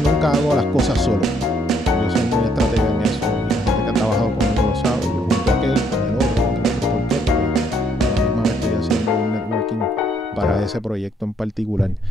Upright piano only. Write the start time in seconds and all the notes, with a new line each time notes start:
0.05 D#3 D#4 F#4 C#5 F5
0.50 D#4 F#4 C#5 F5
0.79 D#4 F#4 C#5 F#5
0.96 D#4 F#4 C#5 F5
1.41 D#4 F#4 C#5 F5
1.86 D#4 A4 C#5 F#5
2.31 D#4 A4 C#5 A5
2.60 D#4 A4 C#5 A5
2.77 D#4 A4 C#5 F#5
3.21 D#4 A4 C#5 F#5
3.66 A#2 C#4 A#4 C5 G#5
4.11 C#4 A#4 C5 F5
4.40 C#4 A#4 C5 F5
4.57 C#4 A#4 C5 G#5
5.03 C#5 A#5
5.32 F5 C#6
5.47 C3 D#4 A#4 C5 F#5
5.92 D#4 A#4 C5 D#5
6.21 D#4 A#4 C5 G#5
6.37 A#2 D4 G#4 A#4 F5
6.82 D4 G#4 A#4 F5
7.27 D#3 D#4 F#4 C#5 F5
7.71 D#4 F#4 C#5 F#5
8.00 D#4 F#4 C#5 D#5
8.17 D#4 F#4 C#5 D#5
8.61 D#4 F#4 C#5 D#5
9.07 D#4 F#4 A4 F5
9.51 D#4 F#4 A4 D#5
9.80 D#4 F#4 A4 F5
9.97 D#4 F#4 A4 F#5
10.41 D#4 F#4 A4 C5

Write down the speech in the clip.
nunca hago las cosas solo. Yo soy muy estratega en eso y la gente que ha trabajado conmigo lo sabe. Yo junto a aquel, con el otro, con el otro. ¿Por qué? Porque a la misma vez estoy haciendo un networking para Ya. ese proyecto en particular.